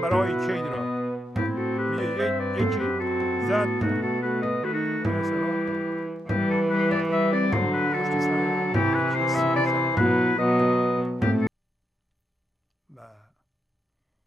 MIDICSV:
0, 0, Header, 1, 6, 480
1, 0, Start_track
1, 0, Key_signature, 1, "minor"
1, 0, Tempo, 410959
1, 137, Time_signature, 3, 2, 24, 8
1, 13398, End_track
2, 0, Start_track
2, 0, Title_t, "Oboe"
2, 0, Program_c, 0, 68
2, 0, Note_on_c, 0, 72, 80
2, 153, Note_on_c, 0, 71, 71
2, 171, Note_off_c, 0, 72, 0
2, 630, Note_on_c, 0, 75, 75
2, 648, Note_off_c, 0, 71, 0
2, 1350, Note_off_c, 0, 75, 0
2, 1598, Note_on_c, 0, 67, 79
2, 1704, Note_off_c, 0, 67, 0
2, 1835, Note_on_c, 0, 69, 54
2, 2067, Note_off_c, 0, 69, 0
2, 2081, Note_on_c, 0, 71, 72
2, 2310, Note_off_c, 0, 71, 0
2, 2315, Note_on_c, 0, 74, 74
2, 2560, Note_on_c, 0, 76, 84
2, 2578, Note_off_c, 0, 74, 0
2, 2793, Note_off_c, 0, 76, 0
2, 2801, Note_on_c, 0, 74, 80
2, 3024, Note_on_c, 0, 72, 90
2, 3042, Note_off_c, 0, 74, 0
2, 3252, Note_off_c, 0, 72, 0
2, 3259, Note_on_c, 0, 71, 70
2, 3495, Note_off_c, 0, 71, 0
2, 3502, Note_on_c, 0, 69, 80
2, 4437, Note_off_c, 0, 69, 0
2, 4458, Note_on_c, 0, 66, 74
2, 4690, Note_off_c, 0, 66, 0
2, 4698, Note_on_c, 0, 69, 73
2, 4924, Note_off_c, 0, 69, 0
2, 4931, Note_on_c, 0, 71, 82
2, 5154, Note_off_c, 0, 71, 0
2, 5161, Note_on_c, 0, 75, 83
2, 5420, Note_on_c, 0, 71, 85
2, 5437, Note_off_c, 0, 75, 0
2, 5522, Note_off_c, 0, 71, 0
2, 5529, Note_on_c, 0, 66, 75
2, 5885, Note_off_c, 0, 66, 0
2, 5894, Note_on_c, 0, 67, 71
2, 7079, Note_off_c, 0, 67, 0
2, 7349, Note_on_c, 0, 67, 90
2, 7571, Note_off_c, 0, 67, 0
2, 7595, Note_on_c, 0, 69, 86
2, 7701, Note_off_c, 0, 69, 0
2, 7824, Note_on_c, 0, 71, 92
2, 8059, Note_off_c, 0, 71, 0
2, 8073, Note_on_c, 0, 74, 96
2, 8179, Note_off_c, 0, 74, 0
2, 8314, Note_on_c, 0, 76, 109
2, 8543, Note_off_c, 0, 76, 0
2, 8554, Note_on_c, 0, 74, 108
2, 8796, Note_on_c, 0, 72, 101
2, 8814, Note_off_c, 0, 74, 0
2, 9027, Note_off_c, 0, 72, 0
2, 9034, Note_on_c, 0, 71, 100
2, 9269, Note_on_c, 0, 69, 105
2, 9287, Note_off_c, 0, 71, 0
2, 10207, Note_off_c, 0, 69, 0
2, 10214, Note_on_c, 0, 67, 120
2, 10442, Note_on_c, 0, 71, 106
2, 10460, Note_off_c, 0, 67, 0
2, 10672, Note_on_c, 0, 72, 109
2, 10690, Note_off_c, 0, 71, 0
2, 10914, Note_on_c, 0, 76, 114
2, 10932, Note_off_c, 0, 72, 0
2, 11160, Note_off_c, 0, 76, 0
2, 11166, Note_on_c, 0, 74, 127
2, 11276, Note_off_c, 0, 74, 0
2, 11283, Note_on_c, 0, 72, 109
2, 11637, Note_off_c, 0, 72, 0
2, 11645, Note_on_c, 0, 71, 108
2, 12119, Note_off_c, 0, 71, 0
2, 12128, Note_on_c, 0, 75, 105
2, 12840, Note_off_c, 0, 75, 0
2, 13101, Note_on_c, 0, 67, 98
2, 13208, Note_off_c, 0, 67, 0
2, 13331, Note_on_c, 0, 69, 81
2, 13398, Note_off_c, 0, 69, 0
2, 13398, End_track
3, 0, Start_track
3, 0, Title_t, "Recorder"
3, 0, Program_c, 1, 74
3, 0, Note_on_c, 1, 69, 64
3, 118, Note_off_c, 1, 69, 0
3, 125, Note_on_c, 1, 66, 80
3, 605, Note_on_c, 1, 71, 66
3, 623, Note_off_c, 1, 66, 0
3, 1338, Note_off_c, 1, 71, 0
3, 1589, Note_on_c, 1, 64, 71
3, 1837, Note_on_c, 1, 66, 59
3, 1854, Note_off_c, 1, 64, 0
3, 2067, Note_on_c, 1, 67, 77
3, 2084, Note_off_c, 1, 66, 0
3, 2315, Note_on_c, 1, 71, 74
3, 2332, Note_off_c, 1, 67, 0
3, 2538, Note_off_c, 1, 71, 0
3, 2545, Note_on_c, 1, 72, 67
3, 2792, Note_on_c, 1, 71, 73
3, 2809, Note_off_c, 1, 72, 0
3, 3041, Note_on_c, 1, 69, 86
3, 3058, Note_off_c, 1, 71, 0
3, 3259, Note_off_c, 1, 69, 0
3, 3266, Note_on_c, 1, 67, 70
3, 3511, Note_on_c, 1, 66, 84
3, 3529, Note_off_c, 1, 67, 0
3, 4460, Note_off_c, 1, 66, 0
3, 4469, Note_on_c, 1, 63, 76
3, 4690, Note_off_c, 1, 63, 0
3, 4697, Note_on_c, 1, 66, 60
3, 4928, Note_off_c, 1, 66, 0
3, 4946, Note_on_c, 1, 66, 74
3, 5173, Note_off_c, 1, 66, 0
3, 5185, Note_on_c, 1, 71, 67
3, 5420, Note_on_c, 1, 66, 73
3, 5438, Note_off_c, 1, 71, 0
3, 5523, Note_off_c, 1, 66, 0
3, 5530, Note_on_c, 1, 63, 60
3, 5886, Note_off_c, 1, 63, 0
3, 5891, Note_on_c, 1, 64, 63
3, 7078, Note_off_c, 1, 64, 0
3, 7357, Note_on_c, 1, 71, 75
3, 7798, Note_off_c, 1, 71, 0
3, 7840, Note_on_c, 1, 71, 76
3, 8295, Note_off_c, 1, 71, 0
3, 8302, Note_on_c, 1, 71, 75
3, 8561, Note_on_c, 1, 60, 69
3, 8579, Note_off_c, 1, 71, 0
3, 8785, Note_on_c, 1, 62, 77
3, 8802, Note_off_c, 1, 60, 0
3, 9260, Note_off_c, 1, 62, 0
3, 9279, Note_on_c, 1, 62, 83
3, 10203, Note_off_c, 1, 62, 0
3, 10215, Note_on_c, 1, 64, 93
3, 10681, Note_off_c, 1, 64, 0
3, 10700, Note_on_c, 1, 64, 92
3, 11633, Note_off_c, 1, 64, 0
3, 11657, Note_on_c, 1, 64, 83
3, 12126, Note_on_c, 1, 71, 85
3, 12143, Note_off_c, 1, 64, 0
3, 12853, Note_off_c, 1, 71, 0
3, 13099, Note_on_c, 1, 60, 70
3, 13398, Note_off_c, 1, 60, 0
3, 13398, End_track
4, 0, Start_track
4, 0, Title_t, "Viola"
4, 0, Program_c, 2, 41
4, 0, Note_on_c, 2, 64, 57
4, 118, Note_off_c, 2, 64, 0
4, 136, Note_on_c, 2, 64, 62
4, 620, Note_on_c, 2, 59, 52
4, 637, Note_off_c, 2, 64, 0
4, 1352, Note_off_c, 2, 59, 0
4, 1600, Note_on_c, 2, 60, 60
4, 2507, Note_off_c, 2, 60, 0
4, 2560, Note_on_c, 2, 60, 51
4, 3021, Note_off_c, 2, 60, 0
4, 3033, Note_on_c, 2, 60, 62
4, 3497, Note_off_c, 2, 60, 0
4, 3514, Note_on_c, 2, 60, 60
4, 3984, Note_on_c, 2, 59, 53
4, 4002, Note_off_c, 2, 60, 0
4, 4463, Note_on_c, 2, 57, 58
4, 4480, Note_off_c, 2, 59, 0
4, 4935, Note_off_c, 2, 57, 0
4, 4943, Note_on_c, 2, 57, 59
4, 5407, Note_off_c, 2, 57, 0
4, 5414, Note_on_c, 2, 57, 51
4, 5900, Note_on_c, 2, 55, 54
4, 5917, Note_off_c, 2, 57, 0
4, 7113, Note_off_c, 2, 55, 0
4, 7352, Note_on_c, 2, 55, 71
4, 7796, Note_off_c, 2, 55, 0
4, 7833, Note_on_c, 2, 55, 64
4, 8298, Note_off_c, 2, 55, 0
4, 8311, Note_on_c, 2, 55, 65
4, 8781, Note_on_c, 2, 54, 76
4, 8799, Note_off_c, 2, 55, 0
4, 9251, Note_off_c, 2, 54, 0
4, 9258, Note_on_c, 2, 54, 80
4, 10222, Note_on_c, 2, 52, 78
4, 10239, Note_off_c, 2, 54, 0
4, 10690, Note_off_c, 2, 52, 0
4, 10697, Note_on_c, 2, 52, 77
4, 11648, Note_on_c, 2, 54, 84
4, 11666, Note_off_c, 2, 52, 0
4, 12119, Note_off_c, 2, 54, 0
4, 12126, Note_on_c, 2, 54, 76
4, 12845, Note_off_c, 2, 54, 0
4, 13099, Note_on_c, 2, 57, 80
4, 13398, Note_off_c, 2, 57, 0
4, 13398, End_track
5, 0, Start_track
5, 0, Title_t, "Cello"
5, 0, Program_c, 3, 42
5, 138, Note_on_c, 3, 47, 61
5, 1327, Note_off_c, 3, 47, 0
5, 1591, Note_on_c, 3, 45, 53
5, 2502, Note_off_c, 3, 45, 0
5, 2550, Note_on_c, 3, 43, 62
5, 3032, Note_on_c, 3, 42, 59
5, 3050, Note_off_c, 3, 43, 0
5, 3984, Note_on_c, 3, 45, 61
5, 4002, Note_off_c, 3, 42, 0
5, 4450, Note_off_c, 3, 45, 0
5, 4457, Note_on_c, 3, 47, 63
5, 5404, Note_on_c, 3, 51, 58
5, 5421, Note_off_c, 3, 47, 0
5, 5881, Note_off_c, 3, 51, 0
5, 5888, Note_on_c, 3, 52, 54
5, 7083, Note_off_c, 3, 52, 0
5, 7347, Note_on_c, 3, 52, 77
5, 8735, Note_off_c, 3, 52, 0
5, 8787, Note_on_c, 3, 50, 78
5, 10185, Note_off_c, 3, 50, 0
5, 10213, Note_on_c, 3, 48, 86
5, 11618, Note_off_c, 3, 48, 0
5, 11649, Note_on_c, 3, 47, 84
5, 12121, Note_off_c, 3, 47, 0
5, 12131, Note_on_c, 3, 47, 91
5, 12848, Note_off_c, 3, 47, 0
5, 13101, Note_on_c, 3, 45, 73
5, 13398, Note_off_c, 3, 45, 0
5, 13398, End_track
6, 0, Start_track
6, 0, Title_t, "Frame drum"
6, 130, Note_on_c, 9, 64, 72
6, 247, Note_off_c, 9, 64, 0
6, 858, Note_on_c, 9, 64, 40
6, 975, Note_off_c, 9, 64, 0
6, 1586, Note_on_c, 9, 64, 71
6, 1703, Note_off_c, 9, 64, 0
6, 2314, Note_on_c, 9, 64, 44
6, 2430, Note_off_c, 9, 64, 0
6, 3030, Note_on_c, 9, 64, 77
6, 3147, Note_off_c, 9, 64, 0
6, 3741, Note_on_c, 9, 64, 42
6, 3858, Note_off_c, 9, 64, 0
6, 4451, Note_on_c, 9, 64, 75
6, 4568, Note_off_c, 9, 64, 0
6, 5178, Note_on_c, 9, 64, 44
6, 5295, Note_off_c, 9, 64, 0
6, 5894, Note_on_c, 9, 64, 71
6, 6011, Note_off_c, 9, 64, 0
6, 6628, Note_on_c, 9, 64, 42
6, 6745, Note_off_c, 9, 64, 0
6, 7350, Note_on_c, 9, 64, 75
6, 7467, Note_off_c, 9, 64, 0
6, 8074, Note_on_c, 9, 64, 48
6, 8191, Note_off_c, 9, 64, 0
6, 8789, Note_on_c, 9, 64, 86
6, 8906, Note_off_c, 9, 64, 0
6, 9496, Note_on_c, 9, 64, 47
6, 9613, Note_off_c, 9, 64, 0
6, 10211, Note_on_c, 9, 64, 87
6, 10328, Note_off_c, 9, 64, 0
6, 10932, Note_on_c, 9, 64, 52
6, 11049, Note_off_c, 9, 64, 0
6, 11644, Note_on_c, 9, 64, 82
6, 11760, Note_off_c, 9, 64, 0
6, 12375, Note_on_c, 9, 64, 49
6, 12491, Note_off_c, 9, 64, 0
6, 13102, Note_on_c, 9, 64, 87
6, 13218, Note_off_c, 9, 64, 0
6, 13398, End_track
0, 0, End_of_file